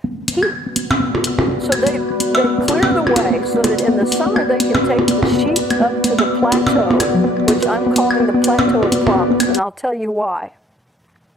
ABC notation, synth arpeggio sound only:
X:1
M:4/4
L:1/16
Q:"Swing 16ths" 1/4=125
K:Bm
V:1 name="Synth arpeggio sound"
B, z B, B, z B, B, z B, B, z B, B, z B, B, | z B, B, z B, B, z B, B, z B, B, z B, B, z | B, B, z B, B, z B, B, z B, B, z B, B, z B, | B, z B, B, z B, B, z B, B, z F, B, z B, B |
z B, B, z B, B, z B, B, z B, B, z B, B, z |]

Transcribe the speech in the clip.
he so they they clear the way so that in the summer they can take the sheep up to the plateau, which I'm calling the plateau of promise, and I'll tell you why.